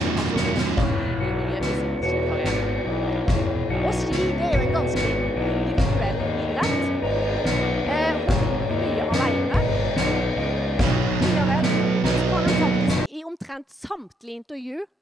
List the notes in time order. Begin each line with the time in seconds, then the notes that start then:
Already playing: E2 F#3 A3 C#4 F#4 C#5
0.16 snare
0.35 E1 C#4, snare
0.57 snare
0.77 E1 E3 C#5, kick, snare, crash
1.18 B1 F#4, ride
1.60 C#2 B3 B4, snare, ride
2.01 E1 F#4 B4, ride
2.44 G#1 B3, snare, ride
2.85 B1 E3 D#5, ride
3.27 E1 E3 C#5, kick, snare, ride
3.69 B1 F#4, ride
4.10 C#2 B3 B4, snare, ride
4.52 E1 F#4 B4, kick, ride
4.94 G#1 B3, snare, ride
5.36 B1 E3 D#5, ride
5.78 G#1 G#2 C#5, kick, snare, ride
6.19 D#2 D#4, ride
6.61 F#2 B3 B4, snare, ride
7.02 G#1 D#4 B4, ride
7.44 B1 B3, snare, ride
7.86 D#2 D#3 D#5, ride
8.28 G#1 G#2 C#5, kick, snare, ride
8.70 D#2 D#4, ride
9.11 F#2 B3 B4, snare, ride
9.54 G#1 D#4 B4, kick, ride
9.96 B1 B3, snare, ride
10.37 C#2 D#3 D#5, ride
10.79 B1 B2 F#3 B3 C#5, kick, snare, crash
11.20 F#1 B2 F#3 D#4, snare, ride
11.62 A2 B2 F#3 B3 B4, snare, ride
12.04 B1 B2 F#3 B3 D#4 B4, snare, ride
12.46 D#2 B2 F#3 B3, snare, ride
12.88 F#1 B2 D#5, snare, ride